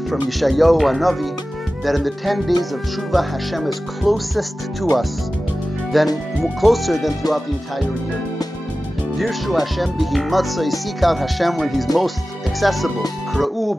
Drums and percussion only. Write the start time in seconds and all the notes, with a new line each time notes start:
0.07 closed hi-hat
0.20 cross-stick, closed hi-hat
0.35 kick, closed hi-hat
0.50 kick, closed hi-hat
0.64 kick, closed hi-hat
0.79 kick, closed hi-hat
0.94 closed hi-hat
1.10 closed hi-hat
1.23 closed hi-hat
1.38 cross-stick, closed hi-hat
1.51 closed hi-hat
1.67 kick, closed hi-hat
1.82 closed hi-hat
1.97 kick, closed hi-hat
2.12 cross-stick, closed hi-hat
2.26 closed hi-hat
2.41 cross-stick, closed hi-hat
2.55 cross-stick, closed hi-hat
2.69 closed hi-hat
2.84 kick, closed hi-hat
2.99 closed hi-hat
3.14 kick, closed hi-hat
3.28 closed hi-hat
3.44 closed hi-hat
3.57 closed hi-hat
3.72 cross-stick, closed hi-hat
3.86 closed hi-hat
4.01 kick, closed hi-hat
4.16 closed hi-hat
4.31 kick, closed hi-hat
4.46 closed hi-hat
4.60 closed hi-hat
4.76 cross-stick, closed hi-hat
4.89 cross-stick, closed hi-hat
5.04 kick, closed hi-hat
5.18 kick, closed hi-hat
5.33 kick, closed hi-hat
5.48 kick, closed hi-hat
5.62 closed hi-hat
5.78 closed hi-hat
5.91 closed hi-hat
6.07 snare
6.21 closed hi-hat
6.35 kick, closed hi-hat
6.51 closed hi-hat
6.65 kick, closed hi-hat
6.80 closed hi-hat
6.93 closed hi-hat
7.09 snare, closed hi-hat
7.25 snare
7.38 closed hi-hat
7.52 kick, open hi-hat
7.67 closed hi-hat
7.81 kick, closed hi-hat
7.96 closed hi-hat
8.12 closed hi-hat
8.25 closed hi-hat
8.41 snare
8.54 closed hi-hat
8.70 closed hi-hat
8.84 closed hi-hat
8.98 kick, closed hi-hat
9.13 snare, closed hi-hat
9.27 closed hi-hat
9.43 closed hi-hat
9.58 snare
9.71 kick, closed hi-hat
9.85 kick, closed hi-hat
9.99 kick, closed hi-hat
10.15 kick, closed hi-hat
10.29 closed hi-hat
10.45 closed hi-hat
10.58 closed hi-hat
10.73 snare, tambourine
10.87 closed hi-hat
11.01 kick, closed hi-hat
11.16 closed hi-hat
11.31 kick, closed hi-hat
11.45 closed hi-hat
11.58 closed hi-hat
11.74 closed hi-hat
11.89 snare, tambourine
12.03 closed hi-hat
12.17 kick, open hi-hat
12.32 closed hi-hat
12.46 kick, closed hi-hat
12.60 closed hi-hat
12.76 closed hi-hat
12.89 closed hi-hat
13.05 snare, tambourine
13.19 closed hi-hat
13.34 kick, closed hi-hat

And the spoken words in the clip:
from Yeshayahu Hanavi, that in the 10 days of tshuva, Hashem is closest to us, than, closer than throughout the entire year. Dirshu Hashem bihimatzai, seek out Hashem when He's most accessible. Kra'u